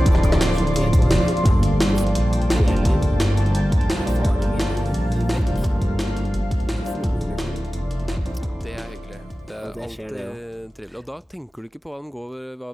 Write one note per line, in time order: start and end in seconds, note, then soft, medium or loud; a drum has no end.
0.00 0.04 F3 medium
0.00 6.99 F3 medium
0.00 1.25 F3 medium
0.00 0.05 C4 medium
0.00 0.06 D4 medium
0.00 0.07 E4 medium
0.00 0.08 A4 medium
0.00 1.47 C5 medium
0.00 1.41 D5 medium
0.00 1.41 C6 medium
0.05 0.74 D1 loud
0.05 1.25 C4 medium
0.05 1.26 D4 medium
0.05 1.26 E4 medium
0.05 1.27 A4 medium
0.05 kick loud
0.05 closed hi-hat medium
0.15 snare soft
0.23 kick medium
0.23 closed hi-hat medium
0.32 snare soft
0.41 snare loud
0.41 closed hi-hat medium
0.58 closed hi-hat medium
0.67 closed hi-hat soft
0.76 0.92 D1 loud
0.76 closed hi-hat medium
0.93 1.03 D1 medium
0.93 kick medium
0.93 closed hi-hat medium
1.02 1.17 E1 medium
1.02 closed hi-hat soft
1.11 snare loud
1.11 closed hi-hat medium
1.28 closed hi-hat medium
1.37 closed hi-hat soft
1.43 2.14 G1 medium
1.43 2.64 G3 medium
1.43 2.65 A#3 medium
1.43 6.99 A#3 medium
1.43 2.65 D4 medium
1.43 2.66 F4 medium
1.43 4.22 G5 medium
1.43 6.99 A5 medium
1.43 kick loud
1.43 closed hi-hat medium
1.48 2.67 A4 medium
1.63 closed hi-hat medium
1.80 snare loud
1.80 closed hi-hat medium
1.98 closed hi-hat medium
2.07 closed hi-hat soft
2.15 2.69 A#1 medium
2.15 closed hi-hat medium
2.33 closed hi-hat medium
2.42 closed hi-hat soft
2.50 snare loud
2.50 closed hi-hat medium
2.59 kick loud
2.66 2.83 F1 medium
2.66 2.82 G3 medium
2.66 2.82 A#3 medium
2.66 2.83 D4 medium
2.66 2.83 F4 medium
2.66 2.83 C5 medium
2.66 closed hi-hat medium
2.77 closed hi-hat soft
2.83 3.53 G1 medium
2.83 4.04 G3 medium
2.83 4.04 A#3 medium
2.83 4.05 D4 medium
2.83 4.05 F4 medium
2.83 kick loud
2.83 closed hi-hat medium
2.87 4.06 A4 medium
3.02 kick medium
3.02 closed hi-hat medium
3.20 snare loud
3.20 closed hi-hat medium
3.37 closed hi-hat medium
3.46 closed hi-hat soft
3.55 3.88 G1 loud
3.55 closed hi-hat medium
3.72 kick loud
3.72 closed hi-hat medium
3.81 closed hi-hat soft
3.90 snare loud
3.90 closed hi-hat medium
4.06 4.23 A#1 loud
4.06 4.21 G3 medium
4.06 4.22 A#3 medium
4.06 4.22 D4 medium
4.06 4.23 F4 medium
4.06 4.23 C5 medium
4.06 closed hi-hat medium
4.16 closed hi-hat soft
4.22 4.93 G1 medium
4.22 5.43 G3 medium
4.22 5.44 A#3 medium
4.22 5.44 D4 medium
4.22 5.45 F4 medium
4.22 7.01 F5 medium
4.22 kick loud
4.22 closed hi-hat medium
4.27 5.46 A4 medium
4.42 closed hi-hat medium
4.59 snare loud
4.59 closed hi-hat medium
4.77 closed hi-hat medium
4.86 closed hi-hat soft
4.94 5.48 A#1 medium
4.94 closed hi-hat medium
5.12 closed hi-hat medium
5.21 closed hi-hat soft
5.29 snare loud
5.29 closed hi-hat medium
5.38 kick loud
5.45 5.62 F1 medium
5.45 5.61 G3 medium
5.45 5.62 A#3 medium
5.45 5.62 D4 medium
5.45 5.62 F4 medium
5.45 5.62 C5 medium
5.45 closed hi-hat medium
5.56 closed hi-hat soft
5.62 6.32 G1 medium
5.62 6.83 G3 medium
5.62 6.83 A#3 medium
5.62 6.84 D4 medium
5.62 6.85 F4 medium
5.62 kick loud
5.62 closed hi-hat medium
5.66 6.85 A4 medium
5.81 kick medium
5.81 closed hi-hat medium
5.99 snare loud
5.99 closed hi-hat medium
6.08 closed hi-hat soft
6.17 closed hi-hat medium
6.25 closed hi-hat soft
6.34 6.51 G1 loud
6.34 closed hi-hat medium
6.51 6.61 G1 medium
6.51 kick loud
6.51 closed hi-hat medium
6.60 6.76 A1 medium
6.60 closed hi-hat soft
6.69 snare loud
6.69 closed hi-hat medium
6.85 7.01 G3 medium
6.85 7.01 A#3 medium
6.85 7.01 D4 medium
6.85 7.02 F4 medium
6.85 7.02 C5 medium
6.85 closed hi-hat medium
6.95 closed hi-hat soft
7.01 7.72 D1 medium
7.01 8.22 F3 medium
7.01 12.56 F3 medium
7.01 8.23 C4 medium
7.01 8.24 D4 medium
7.01 8.24 E4 medium
7.01 12.56 D5 medium
7.01 12.56 E5 medium
7.01 12.56 C6 medium
7.01 kick loud
7.01 closed hi-hat medium
7.06 8.25 A4 medium
7.21 closed hi-hat medium
7.38 snare loud
7.38 closed hi-hat medium
7.56 closed hi-hat medium
7.65 closed hi-hat soft
7.73 8.27 F1 medium
7.73 closed hi-hat medium
7.91 closed hi-hat medium
8.00 closed hi-hat soft
8.08 snare loud
8.08 closed hi-hat medium
8.17 kick loud
8.25 8.41 C2 medium
8.25 8.40 F3 medium
8.25 8.41 C4 medium
8.25 8.41 D4 medium
8.25 8.41 E4 medium
8.25 8.42 C5 medium
8.25 closed hi-hat medium
8.34 closed hi-hat soft
8.41 9.11 D1 loud
8.41 9.62 F3 medium
8.41 9.62 C4 medium
8.41 9.63 D4 medium
8.41 9.64 E4 medium
8.41 kick loud
8.41 closed hi-hat medium
8.45 9.64 A4 medium
8.60 kick medium
8.60 closed hi-hat medium
8.78 snare loud
8.78 closed hi-hat medium
8.95 closed hi-hat medium
9.04 closed hi-hat soft
9.13 9.46 D1 medium
9.13 closed hi-hat medium
9.30 kick medium
9.30 closed hi-hat medium
9.39 closed hi-hat soft
9.48 snare loud
9.48 closed hi-hat medium
9.64 9.81 F1 medium
9.64 9.79 F3 medium
9.64 9.80 C4 medium
9.64 9.80 D4 medium
9.64 9.81 E4 medium
9.64 9.81 C5 medium
9.64 closed hi-hat medium
9.74 closed hi-hat soft
9.80 10.51 D1 medium
9.80 11.01 F3 medium
9.80 11.02 C4 medium
9.80 11.03 D4 medium
9.80 11.03 E4 medium
9.80 kick loud
9.80 closed hi-hat medium
9.85 11.04 A4 medium
10.00 closed hi-hat medium
10.18 snare loud
10.18 closed hi-hat medium
10.35 closed hi-hat medium
10.44 closed hi-hat soft
10.52 11.06 F1 medium
10.52 closed hi-hat medium
10.70 closed hi-hat medium
10.79 closed hi-hat soft
10.87 snare loud
10.87 closed hi-hat medium
10.96 kick medium
11.04 11.20 C2 medium
11.04 11.19 F3 medium
11.04 11.20 C4 medium
11.04 11.20 D4 medium
11.04 11.20 E4 medium
11.04 11.21 C5 medium
11.04 closed hi-hat medium
11.14 closed hi-hat soft
11.20 11.90 D1 medium
11.20 12.41 F3 medium
11.20 12.42 C4 medium
11.20 12.42 D4 medium
11.20 12.43 E4 medium
11.20 kick loud
11.20 closed hi-hat medium
11.24 12.43 A4 medium
11.40 kick medium
11.40 closed hi-hat medium
11.57 snare loud
11.57 closed hi-hat medium
11.75 closed hi-hat medium
11.83 closed hi-hat soft
11.92 12.09 D1 loud
11.92 closed hi-hat medium
12.09 12.46 G1 medium
12.09 kick medium
12.09 closed hi-hat medium
12.18 closed hi-hat soft
12.27 snare loud
12.27 closed hi-hat medium
12.43 12.56 A1 loud
12.43 12.56 F3 medium
12.43 12.56 C4 medium
12.43 12.56 D4 medium
12.43 12.56 E4 medium
12.43 12.56 C5 medium
12.43 closed hi-hat medium